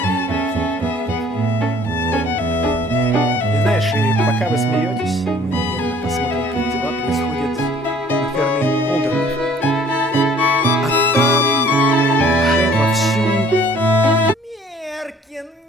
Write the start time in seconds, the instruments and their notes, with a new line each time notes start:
0.03 cello F#2, viola C#4, violin A4 A5
0.29 cello E2, viola C#4, violin A4 E5
0.56 cello E2, viola C#4, violin A4
0.82 cello E2, viola B3, violin G#4 E5
1.08 cello E2, viola B3, violin G#4 F#5
1.34 cello A2, violin E5
1.61 viola C#4, violin A4
1.86 cello E2, violin A5
2.12 viola C#4, violin A4 G#5
2.27 violin F#5
2.37 cello E2, violin E5
2.63 viola D4, violin G#4
2.89 cello B2, violin E5
3.14 viola D4, violin G#4 F#5
3.40 cello G#2, violin E5
3.65 viola E4, violin G#4
3.92 cello A2, violin A5
4.18 viola E4, violin F#4 G#5
4.46 cello B2, violin F#5
4.72 viola D#4, violin F#4
4.99 cello F#2, violin F#4
5.26 viola D#4, violin G#4
5.52 cello E2, viola B3, violin G#4 B5
5.78 viola B3, violin G#4 G#5
6.04 cello E2, viola B3, violin G#4 F#5
6.30 viola B3, violin G#4 E5
6.55 cello D#2, viola B3, violin F#4 F#5
6.80 viola B3, violin F#4
7.06 cello E2, viola B3, violin G#4
7.33 viola B3, violin G#4
7.58 cello C#3, viola E4, violin G#4 G#5
7.84 viola E4, violin G#4 E5
8.09 cello C#3, viola E4, violin G#4 D#5
8.35 viola E4, violin G#4 C#5
8.61 cello C3, viola D#4, violin G#4 D#5
8.87 viola D#4, violin G#4
9.12 cello C#3, viola E4, violin B4
9.37 viola E4, violin B4
9.62 cello C#3, viola E4, violin A4 G#5
9.87 viola E4, violin A4 A5
10.13 cello C#3, viola E4, violin A4 B5
10.38 viola E4, violin A4 C#6
10.63 cello B2, viola E4, violin G#4 D6
10.90 viola E4, violin G#4 E6
11.16 cello B2, viola E4, violin G#4 D6
11.42 viola E4, violin G#4
11.67 cello C#3, viola E4, violin A4 C#6
11.93 violin A5
12.20 cello E2, viola E4, violin D5 G#5
12.46 violin B5
12.72 cello A2, viola E4, violin C#5 A5
13.25 viola E4, violin E5
13.51 viola F#4, violin F#5
13.78 cello A2, viola E4, violin E5
14.03 violin C#4
14.28 cello E2, viola A4, violin A5